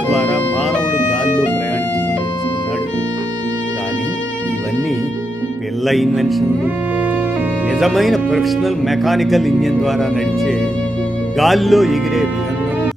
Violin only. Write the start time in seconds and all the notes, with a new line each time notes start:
0.06 C5
0.75 D#5
1.46 F5
2.17 C5
2.91 A#4
5.89 C#5
8.80 C#5
11.68 A4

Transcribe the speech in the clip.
ద్వారా మానవుడు గాల్లో ప్రయాణించడం నేర్చుకున్నాడు. కానీ ఇవన్నీ పిల్ల ఇన్వెన్షన్లు. నిజమైన ప్రొఫెషనల్ మెకానికల్ ఇంజన్ ద్వారా నడిచే గాల్లో ఎగిరే విహంగం